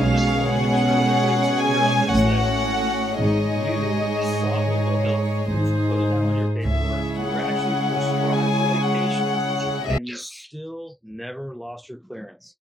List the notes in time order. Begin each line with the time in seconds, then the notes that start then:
0.00 B1 B2 G#3 C#4 G#4 C#5 F5
0.52 F#5
1.58 G#5
2.11 A1 A2 A3 C#4 F#4 C#5 F#5
3.21 G#1 G#2 G#3 D#4 G#4 C#5 D#5
5.50 G#1 G#2 G#3 D#4 G#4 C5
6.63 C#2 C#3 G#3 E4 G#4 C#5 E5
7.21 F#5
8.32 G#5
8.85 F#5
9.85 C2 C3 G#3 F#4 G#4 D#5 E5